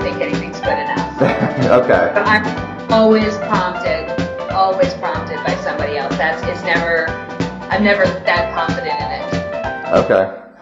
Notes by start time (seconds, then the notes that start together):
Already playing: G4
0.00 G1 G2 D3 F3 B3 D4 G4 B4 D5 G5, kick, snare
0.11 snare
0.20 G2 D3 F3 B3 D4 G4 B4 D5 G5, muted upright bass stroke, snare
0.28 snare
0.32 B1 G2 E3 F3 B3 D4 B4 D5 G5, snare, hi-hat pedal
0.52 G2 E3 F3 B3 D4 G4 B4 D5 G5, snare
0.63 G1 G2 D3 F3 B3 D4 G4 B4 D5 G5 A5, kick, snare
0.85 G2 D3 F3 B3 D4 G4 B4 D5 A5, muted upright bass stroke, snare
0.96 C2 G2 E3 B3 D4 G4 B4 D5 E5, snare, hi-hat pedal
1.16 G2 E3 F3 B3 D4 G4 B4 D5 F5, muted upright bass stroke, snare
1.28 D2 D3 F#3 A3 C4 D4 A4 D5 E5 F#5, kick, snare
1.39 snare
1.47 D3 A3 D4 A4 D5 F#5, muted upright bass stroke, snare
1.51 C4
1.55 E5, snare
1.60 G2 D3 F#3 B3 C4 D4 A4 D5 F#5, snare, hi-hat pedal
1.78 D3 B3 D4 A4 D5, muted upright bass stroke, snare
1.83 C4 F#5
1.93 A2 D3 F#3 A3 C4 D4 A4 D5 F#5, kick, snare
2.13 B2 D3 A3 C4 D4 A4 D5 A5, snare
2.25 F#2 D3 F#3 B3 C4 D4 A4 D5 A5, snare, hi-hat pedal
2.45 D3 B3 C4 D4 A4 D5 E5 F#5, muted upright bass stroke, snare
2.56 G1 G2 D3 F3 B3 D4 G4 B4 D5 G5, kick, snare
2.76 F3 B3 D4 G4 B4 D5 G5, muted upright bass stroke, snare
2.88 B1 F3 B3 D4 G4 B4 D5 F5, kick, snare, hi-hat pedal
3.09 F3 B3 D4 G4 B4 D5 G5, snare
3.20 G1 G2 D3 F3 B3 D4 G4 B4 D5 G5, kick, snare
3.41 F3 B3 D4 G4 B4 D5 E5 G5, muted upright bass stroke, snare
3.48 snare
3.53 B1 F3 B3 D4 B4 D5 G5, kick, snare, hi-hat pedal
3.74 F3 B3 D4 G4 B4 D5 F5 A5, muted upright bass stroke, snare
3.84 C2 C3 G3 A#3 E4 G4 C5 E5 G5, kick, snare
4.05 A#3 E4 G4 C5 E5 A5, snare
4.17 F2 G3 A#3 E4 G4 C5 E5 G5, kick, snare, hi-hat pedal
4.38 A#3 E4 G4 C5 D5 E5 A5, muted upright bass stroke, snare
4.49 G2 C3 G3 A#3 E4 G4 C5 E5 G5, kick, snare
4.70 A2 A#3 E4 G4 C5 D5 E5 G5, snare
4.82 E2 G3 A#3 E4 G4 C5 E5 G5, kick, snare, hi-hat pedal
5.02 A#3 E4 G4 C5 E5 A5, muted upright bass stroke, snare
5.13 G1 G2 D3 F3 B3 F4 G4 B4 D5 G5, kick, snare
5.34 F3 B3 F4 G4 B4 D5 A5, muted upright bass stroke, snare
5.45 B1 B3 F4 B4 D5 G5, kick, snare, hi-hat pedal
5.66 F3 B3 F4 G4 B4 D5 G5, muted upright bass stroke, snare
5.78 G1 G2 D3 F3 B3 F4 G4 B4 D5 E5, kick, snare
5.99 F3 B3 F4 G4 B4 D5 G5, muted upright bass stroke, snare
6.10 B1 F3 B3 F4 B4 D5 F5, kick, snare, hi-hat pedal
6.30 F3 B3 F4 G4 B4 D5 F5, muted upright bass stroke, snare
6.42 G1 G2 D3 F3 B3 F4 G4 B4 D5 G5, kick, snare
6.63 F3 B3 F4 G4 B4 D5 A5, muted upright bass stroke, snare
6.70 snare
6.75 C2 F3 B3 F4 G4 B4 D5 G5, kick, snare, hi-hat pedal
6.95 F3 B3 F4 G4 B4 D5 E5, snare
7.07 D2 G2 D3 F3 B3 F4 G4 B4 D5 G5, kick, snare
7.27 E2 F3 B3 F4 G4 B4 D5 G5, snare
7.40 B1 F3 B3 F4 G4 B4 D5 A5, kick, snare, hi-hat pedal
7.60 F3 B3 F4 G4 B4 D5 G5, snare
7.71 C2 C3 G3 A#3 E4 G4 C5 E5 G5, kick, snare
7.92 A#3 E4 G4 C5 E5 G5, muted upright bass stroke, snare
7.99 snare
8.04 E2 G3 A#3 G4 C5 E5 A#5, kick, snare, hi-hat pedal
8.25 A#3 E4 G4 C5 E5 A5, muted upright bass stroke, snare
8.36 C2 C3 G3 A#3 E4 G4 C5 E5 G5, kick, snare
8.57 A#3 E4 G4 C5 E5 G5, muted upright bass stroke, snare
8.62 snare
8.68 E2 A#3 C5 E5 G5, kick, snare, hi-hat pedal
8.88 A#3 E4 G4 C5 E5 G5 A5, muted upright bass stroke, snare
9.00 C2 C3 G3 A#3 E4 G4 C5 E5 G5 A5, kick, snare
9.20 A#3 E4 G4 C5 D5 E5 A#5, snare
9.27 snare
9.32 F2 G3 A#3 E4 G4 C5 E5 G5, kick, snare, hi-hat pedal
9.52 A#3 E4 G4 C5 E5 A#5, muted upright bass stroke, snare
9.64 G2 C3 G3 A#3 E4 G4 C5 E5 G5 A#5, kick, snare
9.84 A2 A#3 E4 G4 C5 E5 A#5, snare
9.96 E2 G3 A#3 E4 G4 C5 E5 A5, kick, snare, hi-hat pedal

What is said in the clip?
think anything's good enough. okay. But I'm always prompted, always prompted by somebody else. That's it's never. I'm never that confident in it. Okay.